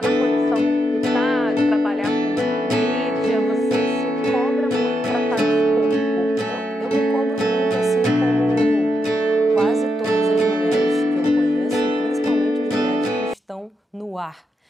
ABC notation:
X:1
M:4/4
L:1/16
Q:"Swing 16ths" 1/4=90
K:Emix
V:1 name="Steel-string acoustic guitar"
[E,B,DA]3 [B,DA]3 [E,B,DA]3 [B,DA]3 [E,B,DA]2 [E,B,CA]2 | [E,B,CA]3 [B,CA]3 [E,B,CA]3 [B,CA]3 [E,B,CA]2 [E,B,CA]2 | [D,F,A,CA]3 [A,CA]3 [F,A,CA]3 [A,CA]3 [F,A,CA]2 [F,A,CA]2 | [B,,F,A,DA]3 [A,DA]3 [F,A,DA]3 [A,DA]3 [F,A,DA]2 [F,A,DA]2 |
[E,B,DA]3 [B,DA]3 [E,B,DA]3 [B,DA]3 [E,B,DA]2 [E,B,CA]2 |]